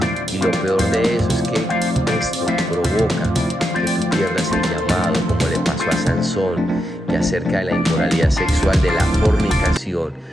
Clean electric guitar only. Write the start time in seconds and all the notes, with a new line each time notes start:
0.01 F4 C5 D5
0.41 F4 C5 D5
0.78 F4 C5 F5
1.04 muted clean electric guitar stroke
1.55 muted clean electric guitar stroke
1.69 F4 C5 F5
2.06 F4 C5 D5
2.47 F4 C5 E5
2.84 F4 C5 E5
3.09 muted clean electric guitar stroke
3.35 D5
3.60 F5, muted clean electric guitar stroke
3.74 F4 C5 D5
3.87 G5
4.11 F4 A4 C5
4.51 F4 A4 C5
4.88 F4 A4 D5
5.14 muted clean electric guitar stroke
5.65 muted clean electric guitar stroke
5.79 F4 A4 C5
7.71 D5
7.97 F5
8.36 D4 F4 A4 C5
8.87 D4 F4 A4 C5
9.50 D4 F4 A4 D5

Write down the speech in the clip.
Y lo peor de eso es que esto provoca que tú pierdas el llamado, como le pasó a Sansón, que acerca de la inmoralidad sexual, de la fornicación,